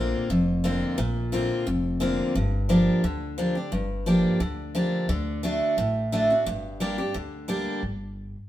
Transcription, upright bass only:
Already playing: A#1
0.30 F1
0.98 A#1
1.67 F1
2.35 G1
3.04 D2
3.72 G1
4.40 D2
5.09 D2
5.77 A1
6.46 G1
7.15 D2
7.83 G1

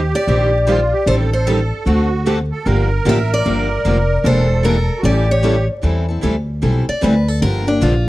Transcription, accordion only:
Already playing: G4
0.67 F4
0.92 G4
1.06 A4
1.86 F#4
2.25 G4
2.52 A4
2.65 A#4
4.24 A4
4.99 F#4
5.04 G4

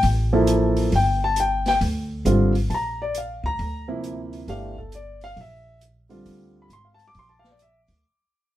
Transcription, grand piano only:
0.33 F3 A#3 E4 A4
0.95 G5
1.24 A5
1.40 G5
1.68 G5
2.25 D3 G3 C4 F4
2.70 A5
2.74 A#5
3.02 D5
3.18 F5
3.46 A#5
3.88 C3 F3 A#3 E4
4.48 E3 A3 D4 G4 F5
4.79 A4
4.95 D5
5.24 F5
5.41 E5
6.09 D3 G3 C4 F4
6.62 B5
6.73 C6
6.85 F5
6.94 A5
7.08 D6
7.19 C6
7.29 A5
7.39 F5
7.51 D5
7.62 E5

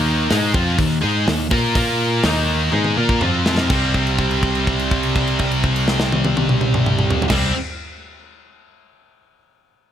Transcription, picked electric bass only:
Already playing: D#2
0.31 G#2
0.54 F2
0.79 D#2
1.04 G#2
1.28 D#2
1.52 A#2
1.76 A#2
2.24 D#2
2.73 G#2
2.98 A#2
3.22 F2
3.70 C2
7.30 C2

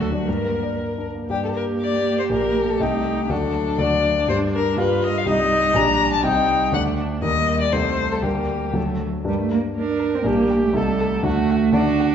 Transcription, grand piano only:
Already playing: D2 F#3
0.12 D4 D5
0.29 G2
0.45 A#3
0.63 D5
0.80 A#4
0.98 D4
1.15 A#3
1.30 G2 A#3 G4 D5
2.29 A#1 A#3 G4 D5
2.80 C2 A3 A4 D#5
3.29 D2 A3 F#4 D5
3.78 D2 A3 F#4 D5
4.28 G2 G3 G4 D5
4.77 G2 G3 G4 F5
5.26 C2 G3 G4 D#5
5.74 A#1 G3 G4 D5
6.23 C2 C4 G4 D#5
6.72 D2 A3 D4 D5
7.22 D#2 G3 D#4 A#4
7.72 C2 G3 D#4 A4
8.23 D2 G3 D4 A#4
8.73 D2 F#3 D4 A4
9.25 G2 G3 D4 A#4
10.24 A#1 G3 D4 A#4
10.73 C2 A3 D#4 A4
11.23 D2 A3 D4 F#4
11.72 D2 A3 D4 F#4

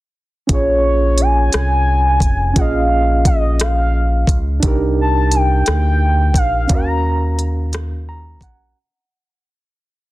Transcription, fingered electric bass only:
0.50 A#1
1.54 C2
2.21 F1
2.57 A#1
4.28 C#2
4.64 C2
5.68 D2
6.35 A#1
6.70 D#2
8.41 A#1

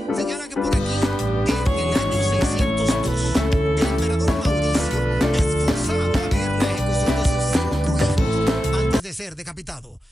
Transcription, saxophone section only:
0.73 B3 D4 G4
1.49 B4
1.66 F#4 G#4 C#5
2.43 D5
2.60 E4 A4 C#5
3.07 B4
3.36 C#4 E4 A4
4.45 F4 A4 D5
4.76 D4 F4 B4
5.22 D4 F4 A4
5.69 G4
5.86 A4
6.15 A4
6.32 D4 G4 B4
6.62 G4 B4 D5
8.17 C4 E4 A4
8.93 C5

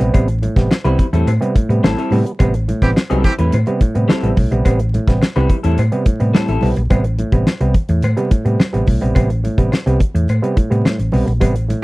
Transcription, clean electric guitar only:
0.85 G3 C4 E4 B4
1.13 G3 C4 E4 A4
1.83 G3 C4 E4 A4
1.97 G3 C4 E4 A4
3.10 G3 C4 E4 A4
3.38 G3 C4 E4 B4
4.08 G3 C4 E4 A4
5.36 G3 C4 E4 B4
5.63 G3 C4 E4 A4
6.34 G3 C4 E4 A4
6.49 G3 C4 E4 A4

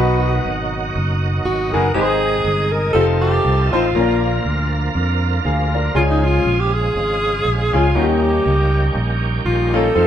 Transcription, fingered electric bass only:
Already playing: B1
0.46 G#1
0.95 F#1
1.45 G#1
1.73 F#1
1.95 G#1
2.44 G1
2.95 F1
3.45 C2
3.73 A1
3.95 A#1
4.45 D2
4.95 F2
5.45 D2
5.95 C#2
6.45 A#1
6.95 G#1
7.45 A#1
7.74 C#2
7.95 D#2
8.46 C#2
8.95 A#1
9.45 A#1
9.96 F2

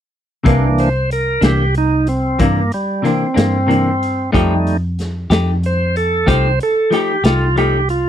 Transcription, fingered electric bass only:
0.46 C2
1.42 C2
2.39 G2
3.37 G2
4.34 F2
5.30 F2
6.28 C2
7.24 C2

